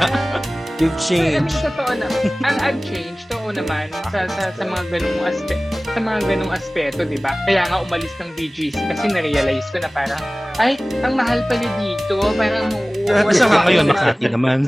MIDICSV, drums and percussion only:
0, 0, Header, 1, 2, 480
1, 0, Start_track
1, 0, Tempo, 361011
1, 97, Time_signature, 4, 2, 24, 8
1, 18785, End_track
2, 0, Start_track
2, 0, Title_t, "Drums"
2, 96, Note_on_c, 9, 51, 79
2, 97, Note_on_c, 9, 36, 30
2, 229, Note_off_c, 9, 51, 0
2, 230, Note_off_c, 9, 36, 0
2, 577, Note_on_c, 9, 36, 25
2, 577, Note_on_c, 9, 44, 79
2, 577, Note_on_c, 9, 51, 89
2, 710, Note_off_c, 9, 36, 0
2, 710, Note_off_c, 9, 44, 0
2, 710, Note_off_c, 9, 51, 0
2, 886, Note_on_c, 9, 51, 61
2, 1019, Note_off_c, 9, 51, 0
2, 1048, Note_on_c, 9, 51, 74
2, 1053, Note_on_c, 9, 36, 19
2, 1181, Note_off_c, 9, 51, 0
2, 1186, Note_off_c, 9, 36, 0
2, 1531, Note_on_c, 9, 44, 57
2, 1533, Note_on_c, 9, 47, 55
2, 1664, Note_off_c, 9, 44, 0
2, 1666, Note_off_c, 9, 47, 0
2, 1692, Note_on_c, 9, 47, 64
2, 1825, Note_off_c, 9, 47, 0
2, 1848, Note_on_c, 9, 47, 106
2, 1981, Note_off_c, 9, 47, 0
2, 2007, Note_on_c, 9, 49, 75
2, 2009, Note_on_c, 9, 36, 70
2, 2140, Note_off_c, 9, 49, 0
2, 2142, Note_off_c, 9, 36, 0
2, 2485, Note_on_c, 9, 44, 60
2, 2485, Note_on_c, 9, 51, 83
2, 2489, Note_on_c, 9, 36, 25
2, 2618, Note_off_c, 9, 44, 0
2, 2618, Note_off_c, 9, 51, 0
2, 2622, Note_off_c, 9, 36, 0
2, 2791, Note_on_c, 9, 51, 70
2, 2793, Note_on_c, 9, 38, 85
2, 2924, Note_off_c, 9, 51, 0
2, 2926, Note_off_c, 9, 38, 0
2, 3443, Note_on_c, 9, 44, 50
2, 3443, Note_on_c, 9, 51, 72
2, 3447, Note_on_c, 9, 36, 17
2, 3576, Note_off_c, 9, 44, 0
2, 3576, Note_off_c, 9, 51, 0
2, 3580, Note_off_c, 9, 36, 0
2, 3754, Note_on_c, 9, 51, 52
2, 3887, Note_off_c, 9, 51, 0
2, 3920, Note_on_c, 9, 51, 63
2, 3927, Note_on_c, 9, 36, 23
2, 4053, Note_off_c, 9, 51, 0
2, 4060, Note_off_c, 9, 36, 0
2, 4404, Note_on_c, 9, 44, 62
2, 4404, Note_on_c, 9, 51, 80
2, 4407, Note_on_c, 9, 36, 26
2, 4537, Note_off_c, 9, 44, 0
2, 4537, Note_off_c, 9, 51, 0
2, 4540, Note_off_c, 9, 36, 0
2, 4719, Note_on_c, 9, 51, 49
2, 4852, Note_off_c, 9, 51, 0
2, 4883, Note_on_c, 9, 51, 66
2, 4888, Note_on_c, 9, 36, 25
2, 5016, Note_off_c, 9, 51, 0
2, 5021, Note_off_c, 9, 36, 0
2, 5367, Note_on_c, 9, 44, 57
2, 5367, Note_on_c, 9, 51, 58
2, 5371, Note_on_c, 9, 36, 17
2, 5500, Note_off_c, 9, 44, 0
2, 5500, Note_off_c, 9, 51, 0
2, 5504, Note_off_c, 9, 36, 0
2, 5692, Note_on_c, 9, 38, 49
2, 5825, Note_off_c, 9, 38, 0
2, 5853, Note_on_c, 9, 36, 21
2, 5853, Note_on_c, 9, 51, 66
2, 5986, Note_off_c, 9, 36, 0
2, 5986, Note_off_c, 9, 51, 0
2, 6332, Note_on_c, 9, 36, 21
2, 6332, Note_on_c, 9, 44, 65
2, 6332, Note_on_c, 9, 51, 78
2, 6465, Note_off_c, 9, 36, 0
2, 6465, Note_off_c, 9, 44, 0
2, 6465, Note_off_c, 9, 51, 0
2, 6640, Note_on_c, 9, 49, 84
2, 6646, Note_on_c, 9, 36, 81
2, 6773, Note_off_c, 9, 49, 0
2, 6779, Note_off_c, 9, 36, 0
2, 7287, Note_on_c, 9, 44, 57
2, 7287, Note_on_c, 9, 51, 68
2, 7295, Note_on_c, 9, 36, 17
2, 7420, Note_off_c, 9, 44, 0
2, 7420, Note_off_c, 9, 51, 0
2, 7428, Note_off_c, 9, 36, 0
2, 7601, Note_on_c, 9, 51, 51
2, 7604, Note_on_c, 9, 38, 55
2, 7734, Note_off_c, 9, 51, 0
2, 7737, Note_off_c, 9, 38, 0
2, 7771, Note_on_c, 9, 51, 62
2, 7775, Note_on_c, 9, 36, 18
2, 7904, Note_off_c, 9, 51, 0
2, 7908, Note_off_c, 9, 36, 0
2, 8251, Note_on_c, 9, 44, 68
2, 8251, Note_on_c, 9, 51, 78
2, 8257, Note_on_c, 9, 36, 22
2, 8384, Note_off_c, 9, 44, 0
2, 8384, Note_off_c, 9, 51, 0
2, 8390, Note_off_c, 9, 36, 0
2, 8560, Note_on_c, 9, 51, 45
2, 8693, Note_off_c, 9, 51, 0
2, 8719, Note_on_c, 9, 51, 64
2, 8733, Note_on_c, 9, 36, 22
2, 8852, Note_off_c, 9, 51, 0
2, 8866, Note_off_c, 9, 36, 0
2, 9203, Note_on_c, 9, 44, 54
2, 9203, Note_on_c, 9, 51, 69
2, 9213, Note_on_c, 9, 36, 17
2, 9336, Note_off_c, 9, 44, 0
2, 9336, Note_off_c, 9, 51, 0
2, 9346, Note_off_c, 9, 36, 0
2, 9526, Note_on_c, 9, 51, 55
2, 9659, Note_off_c, 9, 51, 0
2, 9683, Note_on_c, 9, 51, 64
2, 9693, Note_on_c, 9, 36, 22
2, 9816, Note_off_c, 9, 51, 0
2, 9826, Note_off_c, 9, 36, 0
2, 10172, Note_on_c, 9, 44, 66
2, 10172, Note_on_c, 9, 51, 80
2, 10173, Note_on_c, 9, 36, 26
2, 10305, Note_off_c, 9, 44, 0
2, 10305, Note_off_c, 9, 51, 0
2, 10306, Note_off_c, 9, 36, 0
2, 10488, Note_on_c, 9, 51, 46
2, 10621, Note_off_c, 9, 51, 0
2, 10650, Note_on_c, 9, 51, 70
2, 10653, Note_on_c, 9, 36, 20
2, 10783, Note_off_c, 9, 51, 0
2, 10786, Note_off_c, 9, 36, 0
2, 11132, Note_on_c, 9, 36, 18
2, 11134, Note_on_c, 9, 44, 56
2, 11134, Note_on_c, 9, 51, 56
2, 11265, Note_off_c, 9, 36, 0
2, 11267, Note_off_c, 9, 44, 0
2, 11267, Note_off_c, 9, 51, 0
2, 11448, Note_on_c, 9, 51, 52
2, 11581, Note_off_c, 9, 51, 0
2, 11612, Note_on_c, 9, 51, 71
2, 11613, Note_on_c, 9, 36, 19
2, 11745, Note_off_c, 9, 51, 0
2, 11746, Note_off_c, 9, 36, 0
2, 11924, Note_on_c, 9, 51, 51
2, 12057, Note_off_c, 9, 51, 0
2, 12092, Note_on_c, 9, 44, 62
2, 12092, Note_on_c, 9, 51, 72
2, 12095, Note_on_c, 9, 36, 21
2, 12224, Note_off_c, 9, 44, 0
2, 12224, Note_off_c, 9, 51, 0
2, 12228, Note_off_c, 9, 36, 0
2, 12411, Note_on_c, 9, 36, 89
2, 12414, Note_on_c, 9, 49, 75
2, 12544, Note_off_c, 9, 36, 0
2, 12547, Note_off_c, 9, 49, 0
2, 13055, Note_on_c, 9, 44, 48
2, 13055, Note_on_c, 9, 51, 65
2, 13059, Note_on_c, 9, 36, 22
2, 13188, Note_off_c, 9, 44, 0
2, 13188, Note_off_c, 9, 51, 0
2, 13192, Note_off_c, 9, 36, 0
2, 13376, Note_on_c, 9, 51, 53
2, 13379, Note_on_c, 9, 38, 55
2, 13509, Note_off_c, 9, 51, 0
2, 13512, Note_off_c, 9, 38, 0
2, 13537, Note_on_c, 9, 51, 65
2, 13542, Note_on_c, 9, 36, 25
2, 13669, Note_off_c, 9, 51, 0
2, 13675, Note_off_c, 9, 36, 0
2, 14020, Note_on_c, 9, 44, 60
2, 14020, Note_on_c, 9, 51, 80
2, 14024, Note_on_c, 9, 36, 23
2, 14153, Note_off_c, 9, 44, 0
2, 14153, Note_off_c, 9, 51, 0
2, 14157, Note_off_c, 9, 36, 0
2, 14336, Note_on_c, 9, 51, 52
2, 14469, Note_off_c, 9, 51, 0
2, 14498, Note_on_c, 9, 51, 61
2, 14504, Note_on_c, 9, 36, 22
2, 14631, Note_off_c, 9, 51, 0
2, 14637, Note_off_c, 9, 36, 0
2, 14982, Note_on_c, 9, 44, 56
2, 14982, Note_on_c, 9, 51, 70
2, 14983, Note_on_c, 9, 36, 24
2, 15115, Note_off_c, 9, 44, 0
2, 15115, Note_off_c, 9, 51, 0
2, 15116, Note_off_c, 9, 36, 0
2, 15292, Note_on_c, 9, 51, 50
2, 15425, Note_off_c, 9, 51, 0
2, 15461, Note_on_c, 9, 51, 65
2, 15463, Note_on_c, 9, 36, 21
2, 15594, Note_off_c, 9, 51, 0
2, 15596, Note_off_c, 9, 36, 0
2, 15935, Note_on_c, 9, 44, 69
2, 15935, Note_on_c, 9, 51, 75
2, 15939, Note_on_c, 9, 36, 25
2, 16068, Note_off_c, 9, 44, 0
2, 16068, Note_off_c, 9, 51, 0
2, 16072, Note_off_c, 9, 36, 0
2, 16242, Note_on_c, 9, 49, 89
2, 16250, Note_on_c, 9, 36, 88
2, 16375, Note_off_c, 9, 49, 0
2, 16383, Note_off_c, 9, 36, 0
2, 16892, Note_on_c, 9, 44, 55
2, 16892, Note_on_c, 9, 51, 66
2, 16895, Note_on_c, 9, 36, 21
2, 17025, Note_off_c, 9, 44, 0
2, 17025, Note_off_c, 9, 51, 0
2, 17028, Note_off_c, 9, 36, 0
2, 17208, Note_on_c, 9, 51, 51
2, 17341, Note_off_c, 9, 51, 0
2, 17375, Note_on_c, 9, 36, 19
2, 17377, Note_on_c, 9, 51, 63
2, 17508, Note_off_c, 9, 36, 0
2, 17510, Note_off_c, 9, 51, 0
2, 17851, Note_on_c, 9, 44, 64
2, 17851, Note_on_c, 9, 51, 81
2, 17857, Note_on_c, 9, 36, 21
2, 17984, Note_off_c, 9, 44, 0
2, 17984, Note_off_c, 9, 51, 0
2, 17990, Note_off_c, 9, 36, 0
2, 18169, Note_on_c, 9, 51, 51
2, 18302, Note_off_c, 9, 51, 0
2, 18336, Note_on_c, 9, 51, 62
2, 18338, Note_on_c, 9, 36, 26
2, 18469, Note_off_c, 9, 51, 0
2, 18471, Note_off_c, 9, 36, 0
2, 18785, End_track
0, 0, End_of_file